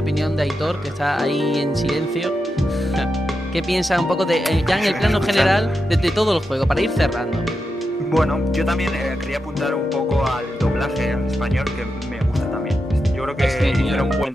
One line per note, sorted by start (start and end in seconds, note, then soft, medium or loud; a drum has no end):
0.00 1.15 G1 medium
0.00 0.72 F3 medium
0.00 0.73 A#3 medium
0.00 0.74 D4 medium
0.00 0.75 G4 loud
0.00 2.61 C5 medium
0.00 2.60 D#5 medium
0.17 closed hi-hat medium
0.50 cross-stick loud
0.50 closed hi-hat medium
0.85 closed hi-hat medium
1.15 2.45 F3 medium
1.15 2.47 A#3 medium
1.19 2.48 D4 medium
1.19 2.49 G4 medium
1.19 1.38 C5 medium
1.19 closed hi-hat medium
1.40 1.53 A#4 medium
1.54 1.74 G4 medium
1.54 closed hi-hat medium
1.74 1.87 A1 medium
1.74 2.55 F4 medium
1.89 cross-stick loud
1.89 closed hi-hat medium
2.23 2.96 D5 medium
2.23 closed hi-hat medium
2.45 closed hi-hat soft
2.56 3.94 C2 medium
2.56 3.86 D#3 medium
2.56 3.87 C4 medium
2.56 kick loud
2.56 closed hi-hat medium
2.61 3.88 D4 medium
2.61 3.89 A#4 medium
2.94 4.01 G5 loud
2.94 closed hi-hat medium
3.14 closed hi-hat soft
3.29 cross-stick loud
3.29 closed hi-hat medium
3.64 closed hi-hat medium
3.97 5.02 D#3 medium
3.97 5.03 C4 medium
3.97 4.31 A#5 loud
3.97 closed hi-hat medium
4.01 5.03 D4 medium
4.01 5.05 A#4 medium
4.33 4.69 A5 medium
4.33 closed hi-hat medium
4.53 4.66 A#1 medium
4.53 kick medium
4.53 cross-stick soft
4.68 5.04 G5 medium
4.68 cross-stick loud
4.68 closed hi-hat medium
5.00 5.21 G1 medium
5.00 6.30 F3 medium
5.00 6.31 A#3 medium
5.00 6.04 F5 medium
5.00 kick loud
5.00 closed hi-hat medium
5.04 6.32 D4 medium
5.04 5.12 F#4 medium
5.13 6.36 G4 medium
5.37 6.74 G1 medium
5.37 closed hi-hat medium
5.75 closed hi-hat medium
5.93 kick medium
5.93 closed hi-hat soft
6.08 cross-stick loud
6.08 closed hi-hat medium
6.43 closed hi-hat medium
6.63 kick loud
6.73 8.03 F3 medium
6.73 8.04 A#3 medium
6.77 8.06 D4 medium
6.77 6.86 D#4 medium
6.77 6.96 C5 medium
6.77 closed hi-hat medium
6.86 8.10 F4 medium
6.97 7.11 A#4 medium
6.97 kick medium
7.12 7.33 G4 medium
7.12 closed hi-hat medium
7.33 7.46 A1 medium
7.33 8.13 F4 medium
7.33 cross-stick soft
7.47 cross-stick loud
7.47 closed hi-hat medium
7.81 closed hi-hat medium
8.12 9.43 D#3 medium
8.12 9.44 C4 medium
8.16 9.52 C2 loud
8.16 9.45 D4 medium
8.16 9.46 A#4 medium
8.16 kick loud
8.16 closed hi-hat medium
8.54 closed hi-hat medium
8.72 closed hi-hat soft
8.87 cross-stick loud
8.87 closed hi-hat medium
9.23 closed hi-hat medium
9.55 10.60 D#3 medium
9.55 10.61 C4 medium
9.55 closed hi-hat medium
9.59 10.62 D4 medium
9.59 10.63 A#4 medium
9.92 closed hi-hat medium
10.11 10.24 A#1 medium
10.11 kick medium
10.11 cross-stick soft
10.26 cross-stick loud
10.26 closed hi-hat medium
10.60 10.79 C2 medium
10.60 10.68 D3 medium
10.60 11.90 C4 medium
10.60 kick loud
10.60 closed hi-hat medium
10.64 11.92 D#3 medium
10.64 11.91 D4 medium
10.64 11.92 A4 loud
10.96 12.32 C2 medium
10.96 closed hi-hat medium
11.33 closed hi-hat medium
11.51 kick medium
11.67 cross-stick loud
11.67 closed hi-hat medium
12.02 closed hi-hat medium
12.21 kick loud
12.33 13.63 D#3 medium
12.33 13.64 C4 medium
12.33 kick medium
12.33 closed hi-hat medium
12.38 13.65 D4 medium
12.38 13.66 F4 medium
12.70 kick medium
12.70 closed hi-hat medium
12.90 13.04 D2 medium
12.90 kick medium
13.05 kick medium
13.05 closed hi-hat medium
13.39 14.12 F5 loud
13.39 kick medium
13.39 closed hi-hat medium
13.60 kick medium
13.60 closed hi-hat soft
13.73 14.23 C2 medium
13.73 14.23 D#3 medium
13.73 14.23 C4 medium
13.73 kick loud
13.73 closed hi-hat medium
13.77 14.23 D3 medium
13.77 13.85 A4 medium
13.86 14.23 A#4 medium
14.11 14.23 D#5 medium
14.11 closed hi-hat medium